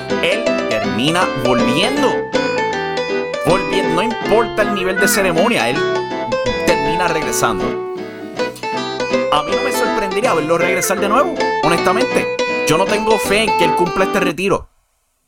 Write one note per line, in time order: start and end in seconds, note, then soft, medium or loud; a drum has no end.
0.00 0.10 G4 medium
0.09 0.30 E2 loud
0.09 0.21 C3 medium
0.09 0.21 G3 loud
0.09 0.21 B3 loud
0.09 0.21 E4 loud
0.09 0.21 G4 loud
0.09 0.31 B4 medium
0.31 0.45 B3 medium
0.31 0.46 E4 medium
0.31 0.46 G4 medium
0.31 0.46 D5 medium
0.31 muted upright bass stroke soft
0.46 0.83 B1 medium
0.46 0.67 C3 medium
0.46 0.67 G3 medium
0.46 0.67 B3 medium
0.46 0.68 E4 medium
0.46 0.68 G4 medium
0.46 0.59 E5 loud
0.58 0.71 D5 medium
0.71 0.84 E5 loud
0.83 1.20 C2 loud
0.83 0.95 C3 medium
0.83 0.95 G3 loud
0.83 0.95 B3 medium
0.83 0.95 E4 medium
0.83 0.96 G4 medium
0.83 1.06 F#5 medium
1.08 1.21 D5 medium
1.20 1.57 D2 loud
1.20 1.42 D3 medium
1.20 1.42 A3 medium
1.20 1.42 C4 medium
1.20 1.43 F#4 medium
1.20 1.43 A4 medium
1.20 1.44 C5 medium
1.45 1.59 D5 medium
1.58 1.95 B1 loud
1.58 1.70 D3 medium
1.58 1.70 A3 loud
1.58 1.70 C4 loud
1.58 1.70 F#4 loud
1.58 1.70 A4 loud
1.58 1.82 B4 medium
1.82 1.96 C4 soft
1.82 1.97 F#4 medium
1.82 1.96 G#4 medium
1.82 1.96 A4 medium
1.95 2.32 C2 medium
1.95 2.17 D3 medium
1.95 2.18 A3 medium
1.95 2.17 C4 medium
1.95 2.18 F#4 medium
1.95 2.10 A4 medium
1.95 2.18 A4 medium
2.32 2.70 A1 loud
2.32 2.45 D3 loud
2.32 2.45 A3 loud
2.32 2.45 C4 loud
2.32 2.45 F#4 loud
2.32 2.45 A4 medium
2.32 2.56 B4 loud
2.58 2.71 A4 medium
2.70 3.31 E2 medium
2.70 2.92 E3 soft
2.70 2.92 B3 medium
2.70 2.93 D4 medium
2.70 2.93 G4 medium
2.70 2.96 G4 medium
2.97 3.31 B4 medium
3.08 3.20 E3 medium
3.08 3.20 B3 medium
3.08 3.20 D4 medium
3.08 3.20 G4 medium
3.33 3.48 D5 medium
3.45 3.78 B1 medium
3.45 3.67 E3 medium
3.45 3.68 B3 medium
3.45 3.68 D4 medium
3.45 3.66 G4 medium
3.50 3.72 B4 medium
3.68 3.82 B3 soft
3.68 3.83 D4 soft
3.68 3.83 G4 medium
3.73 4.10 A4 medium
3.83 4.16 C2 medium
3.83 3.95 E3 medium
3.83 3.95 B3 medium
3.83 3.95 D4 medium
3.83 3.95 G4 medium
4.10 4.24 G4 medium
4.21 4.81 C#2 medium
4.21 4.42 C#3 medium
4.21 4.42 G#3 medium
4.21 4.43 B3 medium
4.21 4.43 F4 medium
4.21 4.43 G#4 medium
4.25 4.95 F4 medium
4.59 4.70 C#3 medium
4.59 4.71 G#3 medium
4.59 4.71 B3 loud
4.59 4.71 F4 medium
4.59 4.81 G#4 medium
4.59 4.71 G#4 medium
4.80 4.95 A#4 medium
4.96 5.57 G#1 medium
4.96 5.18 C#3 medium
4.96 5.18 G#3 medium
4.96 5.19 B3 medium
4.96 5.19 F4 medium
4.96 5.19 G#4 medium
4.96 5.25 B4 medium
5.20 5.35 B3 soft
5.20 5.34 F4 soft
5.20 5.34 G#4 soft
5.35 5.46 C#3 medium
5.35 5.46 G#3 medium
5.35 5.46 B3 medium
5.35 5.46 F4 medium
5.35 5.47 G#4 medium
5.35 5.58 A#4 medium
5.60 5.75 G#4 medium
5.72 6.32 C2 medium
5.72 5.93 C3 medium
5.72 5.93 E3 medium
5.72 5.94 A3 medium
5.72 5.94 E4 medium
5.72 5.94 F#4 medium
5.72 5.97 F#4 medium
5.95 6.31 A4 medium
6.10 6.21 C3 medium
6.10 6.21 E3 medium
6.10 6.21 A3 medium
6.10 6.21 E4 medium
6.10 6.21 F#4 medium
6.32 6.46 C5 medium
6.46 7.07 F#2 medium
6.46 6.68 C3 medium
6.46 6.68 E3 medium
6.46 6.68 A3 medium
6.46 6.69 E4 medium
6.46 6.69 F#4 medium
6.46 6.68 B4 medium
6.69 6.84 A3 soft
6.69 6.84 E4 soft
6.69 6.84 F#4 medium
6.69 7.04 A4 medium
6.84 6.96 C3 medium
6.84 6.96 E3 medium
6.84 6.96 A3 medium
6.84 6.96 E4 medium
6.84 6.96 F#4 medium
7.08 7.21 G4 medium
7.21 7.82 B1 medium
7.21 7.43 B2 medium
7.21 7.43 F#3 medium
7.21 7.44 A3 medium
7.21 7.44 D#4 medium
7.21 7.93 F#4 medium
7.21 7.44 F#4 medium
7.60 7.71 B2 medium
7.60 7.71 F#3 medium
7.60 7.71 A3 medium
7.60 7.71 D#4 medium
7.60 7.72 F#4 loud
7.95 8.28 A1 medium
7.95 8.18 B2 medium
7.95 8.18 F#3 medium
7.95 8.18 A3 medium
7.95 8.19 D#4 medium
7.95 8.18 F#4 medium
8.20 8.35 A3 soft
8.20 8.35 D#4 soft
8.20 8.34 F#4 soft
8.34 8.66 B1 medium
8.34 8.46 B2 medium
8.34 8.46 F#3 medium
8.34 8.47 A3 medium
8.34 8.47 D#4 medium
8.34 8.47 F#4 medium
8.39 8.45 B4 medium
8.63 8.77 A4 medium
8.72 9.32 C2 medium
8.72 8.93 C3 medium
8.72 8.93 G3 medium
8.72 8.94 B3 medium
8.72 8.94 E4 medium
8.72 8.94 G4 medium
8.77 8.98 G4 medium
9.00 9.12 B4 medium
9.10 9.21 C3 medium
9.10 9.21 G3 medium
9.10 9.21 B3 medium
9.10 9.21 E4 medium
9.10 9.22 G4 medium
9.10 9.33 C5 medium
9.36 9.48 D5 medium
9.47 10.07 G2 medium
9.47 9.68 C3 medium
9.47 9.68 G3 medium
9.47 9.68 B3 medium
9.47 9.69 E4 medium
9.47 9.69 G4 medium
9.52 9.74 B4 medium
9.71 9.84 B3 soft
9.71 9.84 E4 soft
9.71 9.85 G4 soft
9.71 10.11 A4 loud
9.84 9.96 C3 medium
9.84 9.96 G3 medium
9.84 9.96 B3 medium
9.84 9.96 E4 medium
9.84 9.96 G4 medium
10.11 10.16 G4 medium
10.22 10.82 C2 medium
10.22 10.43 C3 medium
10.22 10.43 F3 medium
10.22 10.44 C4 medium
10.22 10.44 E4 medium
10.22 10.99 F4 medium
10.22 10.44 A4 medium
10.60 10.71 C3 medium
10.60 10.71 F3 medium
10.60 10.72 C4 medium
10.60 10.72 E4 medium
10.60 10.72 A4 medium
10.60 10.85 C5 loud
10.83 11.00 A4 medium
10.96 11.57 F2 medium
10.96 11.18 C3 medium
10.96 11.18 F3 medium
10.96 11.19 C4 medium
10.96 11.18 E4 medium
10.96 11.28 F4 medium
10.96 11.18 A4 medium
11.19 11.35 C4 soft
11.19 11.35 E4 soft
11.19 11.34 A4 soft
11.36 11.46 C3 medium
11.36 11.47 F3 medium
11.36 11.47 C4 medium
11.36 11.47 E4 medium
11.36 11.47 A4 medium
11.40 11.59 A4 medium
11.63 11.76 G4 medium
11.72 12.32 B1 medium
11.72 11.94 B2 medium
11.72 11.94 F#3 medium
11.72 11.94 A3 medium
11.72 11.94 D#4 medium
11.72 11.94 F#4 medium
11.78 11.97 F#4 medium
12.01 12.33 B4 medium
12.10 12.21 B2 medium
12.10 12.22 F#3 medium
12.10 12.22 A3 loud
12.10 12.22 D#4 medium
12.10 12.22 F#4 medium
12.39 12.89 B4 medium
12.47 13.08 F#1 medium
12.47 12.69 B2 medium
12.47 12.69 F#3 medium
12.47 12.69 A3 medium
12.47 12.70 D#4 medium
12.47 12.70 F#4 medium
12.72 12.85 A3 soft
12.72 12.86 D#4 soft
12.72 12.85 F#4 medium
12.86 12.97 B2 medium
12.86 12.97 F#3 medium
12.86 12.97 A3 medium
12.86 12.97 D#4 medium
12.86 12.97 F#4 medium
12.86 13.09 A4 medium
13.10 13.23 B4 medium
13.23 13.83 E2 loud
13.23 13.44 E3 medium
13.23 13.44 B3 medium
13.23 13.44 D4 medium
13.23 13.45 G4 medium
13.23 13.31 G4 medium
13.47 13.86 A4 medium
13.61 13.72 E3 medium
13.61 13.72 B3 medium
13.61 13.72 D4 medium
13.61 13.73 G4 medium
13.86 14.20 G4 medium
13.98 14.30 D2 medium
13.98 14.19 E3 medium
13.98 14.19 B3 medium
13.98 14.20 D4 medium
13.98 14.19 G4 medium
14.21 14.30 B3 soft
14.21 14.30 D4 soft
14.21 14.30 G4 soft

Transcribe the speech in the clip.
él termina volviendo. Volviendo, no importa el nivel de ceremonia, él termina regresando. A mí no me sorprendería verlo regresar de nuevo honestamente. Yo no tengo fe en que él cumpla este retiro.